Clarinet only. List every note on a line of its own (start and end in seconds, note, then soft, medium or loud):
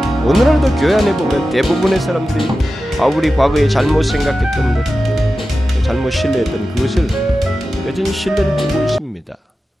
2.81 3.15 A#4 medium
3.14 3.29 C5 medium
3.28 3.48 A#4 medium
3.46 3.61 G#4 medium
3.59 4.11 G4 medium
4.10 4.41 F#5 medium
4.44 4.59 G5 medium
4.57 4.75 F#5 medium
4.75 4.90 E5 medium
4.89 5.39 D#5 medium
5.85 6.18 C5 medium
6.16 6.35 D#5 medium
7.13 7.41 C#5 medium
7.46 7.56 E5 medium
8.28 8.42 D#5 medium
8.41 8.75 D5 medium
8.73 8.98 D#5 loud